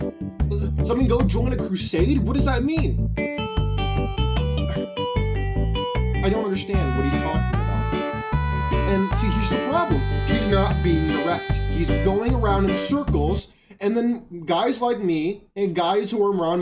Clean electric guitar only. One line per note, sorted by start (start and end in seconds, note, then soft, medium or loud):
0.00 0.36 E4 medium
3.17 3.36 D4 medium
3.38 3.78 A4 medium
3.78 4.17 G4 loud
4.18 4.37 A4 medium
4.37 4.58 B4 loud
4.58 4.97 D5 loud
4.97 5.16 B4 loud
5.16 5.35 A4 loud
5.36 5.77 G4 medium
5.75 5.95 B4 medium
5.95 6.14 A4 medium
6.14 6.69 G4 medium
7.12 7.28 D4 medium
7.12 7.29 F#4 medium
7.12 7.29 A4 medium
7.12 7.29 D5 medium
7.92 8.08 D4 medium
7.92 8.09 F#4 medium
7.92 8.09 A4 medium
7.92 8.09 D5 medium
8.71 8.87 D4 medium
8.71 8.87 F#4 medium
8.71 8.88 A4 medium
8.71 8.88 D5 medium
9.51 9.67 D4 medium
9.51 9.67 F#4 medium
9.51 9.67 A4 medium
9.51 9.67 D5 loud
10.28 10.45 D4 medium
10.28 10.46 G4 medium
10.28 10.46 B4 medium
10.28 10.46 D5 medium
11.09 11.25 D4 medium
11.09 11.25 G4 medium
11.09 11.25 B4 medium
11.09 11.26 D5 medium
11.88 12.04 D4 medium
11.88 12.04 G4 medium
11.88 12.05 B4 medium
11.88 12.05 D5 medium
12.67 12.84 D4 medium
12.67 12.84 G4 medium
12.67 12.84 B4 medium
12.67 12.84 D5 loud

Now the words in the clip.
Does that mean go join a crusade? What does that mean? I don't understand what he's talking about. And see, here's the problem. He's not being direct. He's going around in circles, and then guys like me and guys who are around